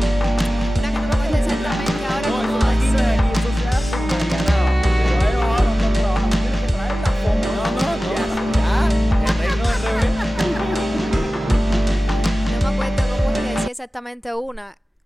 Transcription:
Already playing: G1 A#2 G3 A#3 D4 A4
0.02 D5, snare, ride
0.21 A#3 G5, snare, darbuka tek
0.38 snare, ride, darbuka tek
0.58 snare, darbuka tek
0.76 A3, kick, ride
0.96 darbuka tek
1.12 C5, kick, ride, darbuka tek
1.33 A#3 D5, kick, darbuka tek
1.49 A#2 G3 A3 D4 D5, ride
1.70 G5, snare, darbuka tek
1.86 G4, snare, ride, darbuka tek
2.08 D4, snare, darbuka tek
2.23 A#2 G3 A3 D4 G4, ride
2.44 darbuka tek
2.58 A1 C3 G3 C4 G4, ride, darbuka tek
2.63 A3 D#4
2.81 A3, darbuka tek
2.98 D5, ride
3.19 G5, kick, darbuka tek
3.34 snare, ride, darbuka tek
3.56 snare, darbuka tek
3.72 kick, open hi-hat
3.93 D#4, darbuka tek
4.09 C5, snare, ride, darbuka tek
4.20 snare, ride
4.30 D5, snare, ride, darbuka tek
4.38 snare, ride
4.46 C2 F#4 D5, snare, ride
4.67 G5, darbuka tek
4.82 A#1 C3 D#3 G3 A3 G4, ride, darbuka tek
5.04 D4, snare, darbuka tek
5.20 G4, kick, ride
5.42 darbuka tek
5.55 G1 A#2 G3 G4, kick, ride, darbuka tek
5.60 A3 D4
5.79 snare, darbuka tek
5.95 D5, snare, ride
6.16 A3 G5, snare, darbuka tek
6.31 snare, ride, darbuka tek
6.54 snare, darbuka tek
6.68 G3, kick, ride
6.90 darbuka tek
7.06 C5, kick, ride, darbuka tek
7.26 A3 D5, kick, darbuka tek
7.41 A#2 G3 A3 D4 D5, ride
7.63 G5, snare, darbuka tek
7.79 G4, snare, ride, darbuka tek
8.00 D4, snare, darbuka tek
8.16 A#2 G3 A3 D4 G4, ride
8.37 darbuka tek
8.50 C3 G3 G4
8.54 A1 A3 C4 D#4, ride, darbuka tek
8.75 A3, darbuka tek
8.90 D5, ride
9.10 G5, kick, darbuka tek
9.27 snare, ride, darbuka tek
9.50 snare, darbuka tek
9.64 kick, open hi-hat
9.86 A3, darbuka tek
10.01 C5, kick, ride, darbuka tek
10.22 D5, snare, darbuka tek
10.37 C3 G3 A3 D#4 D5, snare, ride
10.59 G5, darbuka tek
10.76 G4, ride, darbuka tek
10.96 D4, snare, darbuka tek
11.11 C3 G3 A3 G4, kick, ride
11.15 D#3
11.33 darbuka tek
11.46 A#2 G3 G4, kick, ride
11.50 G1 A3 D4, darbuka tek
11.71 snare, darbuka tek
11.87 D5, snare, ride
12.08 A3 G5, snare, darbuka tek
12.24 snare, ride, darbuka tek
12.45 snare, darbuka tek
12.61 G3, kick, ride
12.81 darbuka tek
12.98 C5, kick, ride, darbuka tek
13.19 A3 D5, kick, darbuka tek
13.34 A#2 G3 A3 D4 D5, ride
13.56 G5, snare, darbuka tek

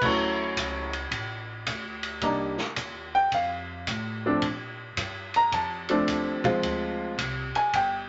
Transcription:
0.01 D2 F#3 A3 C#4 E4 C#5, kick, crash
0.56 C#2, kick, hi-hat pedal, ride
0.93 ride
1.11 A1, kick, ride
1.67 D2, kick, hi-hat pedal, ride
2.03 ride
2.21 C2 G3 A#3 D4 D#4, kick, ride
2.58 snare
2.76 D#2, kick, hi-hat pedal, ride
3.15 G5
3.32 F2 F5, kick, ride
3.87 A2, kick, hi-hat pedal, ride
4.26 F3 A3 C4 D4
4.42 A#2, kick, ride
4.97 G2, kick, hi-hat pedal, ride
5.34 A#5, ride
5.52 F2 A5, kick, ride
5.89 F3 A3 C4 D4, ride
6.07 D#2, kick, hi-hat pedal, ride
6.44 F3 G#3 C4 F4, kick, ride
6.62 D2, kick, ride
7.17 C2, kick, hi-hat pedal, ride
7.55 G#5, muted upright bass stroke, ride
7.73 G1 G5, kick, ride

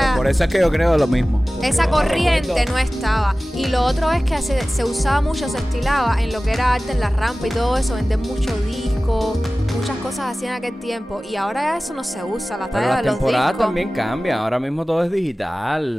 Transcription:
Already playing: G3 C4 D#4 A#4 D#5 G5
0.01 D#1, open hi-hat, high conga
0.15 closed hi-hat
0.25 G3 C4 F4, kick
0.39 D#1, closed hi-hat, high conga
0.50 open hi-hat
0.64 D#1, closed hi-hat
0.74 kick, high conga
0.88 closed hi-hat, low conga
0.98 G3 C4 F4, open hi-hat
1.12 D#1, closed hi-hat, high conga
1.23 kick
1.36 A#1
1.46 G3 C4 A#4, open hi-hat
1.60 closed hi-hat, high conga
1.71 kick
1.85 closed hi-hat
1.95 D#1 G3 C4 G4, open hi-hat, high conga
2.09 closed hi-hat
2.19 G#3 A#3 C4 G4, kick, tambourine
2.33 G#1 D#4 A#5, closed hi-hat, high conga
2.43 G4, open hi-hat, tambourine
2.57 G#1 C4 C6, closed hi-hat, tambourine
2.67 D#4, kick, clap, tambourine, high conga
2.81 G4, closed hi-hat, low conga
2.91 A#3 C4 G4, open hi-hat, tambourine
3.05 G#1 D#5, closed hi-hat, tambourine, high conga
3.16 G4, kick, tambourine
3.30 C4, tambourine
3.40 D#4, open hi-hat, tambourine
3.53 A#3 C4 F4 G4, closed hi-hat, tambourine, high conga
3.64 C4, kick, clap, tambourine
3.78 D#4, closed hi-hat, low conga
3.88 G#1 G4, open hi-hat, tambourine, high conga
4.02 C4, closed hi-hat, tambourine
4.12 A#3 C4 G4, kick, tambourine
4.26 G#1 D#4, closed hi-hat, high conga
4.36 G4, open hi-hat, tambourine
4.51 G#1 C4, closed hi-hat
4.61 D#4, kick, clap, tambourine, high conga
4.75 G4, closed hi-hat, low conga
4.84 A#3 C4 G4, open hi-hat, tambourine
4.99 G#1 D#5, closed hi-hat, tambourine, high conga
5.10 G4, kick, tambourine
5.23 D#1 C4, tambourine
5.34 D#4, open hi-hat, tambourine
5.47 A#3 C4 G4 G#4, closed hi-hat, tambourine, high conga
5.58 C4, kick, clap, tambourine
5.72 D#4, closed hi-hat
5.82 D#1 G4, open hi-hat, tambourine, high conga
5.96 C4, closed hi-hat, tambourine
6.06 A#3 C4 G4, kick, tambourine
6.20 G#1 D#4, closed hi-hat, high conga
6.31 G4, open hi-hat, tambourine
6.44 G#1 C4, closed hi-hat, tambourine
6.55 D#4, kick, clap, tambourine, high conga
6.60 D6
6.68 G4, closed hi-hat, low conga
6.79 A#3 C4 G4, open hi-hat, tambourine
6.93 G#1 D#5, closed hi-hat, high conga
7.03 G4, kick, tambourine
7.17 C4, tambourine
7.27 D#4, open hi-hat, tambourine
7.40 A#3 C4 F4 G4, closed hi-hat, tambourine, high conga
7.51 C4, kick, clap, tambourine
7.65 D#4, closed hi-hat, low conga
7.76 G#1 G4, open hi-hat, tambourine, high conga
7.89 C4, closed hi-hat, tambourine
7.99 A#3 C4 G4, kick, tambourine
8.13 G#1 D#4, closed hi-hat, tambourine, high conga
8.24 G4, open hi-hat, tambourine
8.38 G#1 C4, closed hi-hat, tambourine
8.48 D#4, kick, clap, tambourine, high conga
8.62 G4, closed hi-hat, tambourine, low conga
8.72 A#3 C4 G4, open hi-hat, tambourine
8.86 G#1 D#5, closed hi-hat, tambourine, high conga
8.97 G4, kick, tambourine
9.10 D#1 C4, tambourine
9.20 A#3 C4 D#4 A#4, open hi-hat, tambourine
9.34 D#2 G4, closed hi-hat, tambourine, high conga
9.45 C4, kick, clap, tambourine
9.59 G#2 D#4, closed hi-hat, tambourine
9.69 A#3 C4 G4 G#4, clap, open hi-hat, tambourine, high conga
9.83 C4, clap, closed hi-hat
9.92 G3 C4 D#4 F4 C5 F5 C6
9.98 A#4
10.04 D#4 G5
10.18 F4
10.31 C4
10.39 D#4 F5
10.56 F4
10.66 C4
10.80 D#5
10.90 F4
11.04 C4
11.14 D#4
11.28 F4
11.39 C4
11.52 D#4
11.63 F4
11.77 C4
11.87 C4
12.01 D#4
12.11 F4
12.25 C4
12.35 D#4
12.49 F4
12.60 C4
12.73 D#5
12.84 F4
12.98 C4
13.08 D#4
13.22 F4
13.32 C4
13.46 D#4
13.56 F4
13.70 C4
13.79 G3 C4 D#4 F4 D5
13.94 D#4
14.05 F4
14.19 C4
14.29 D#4

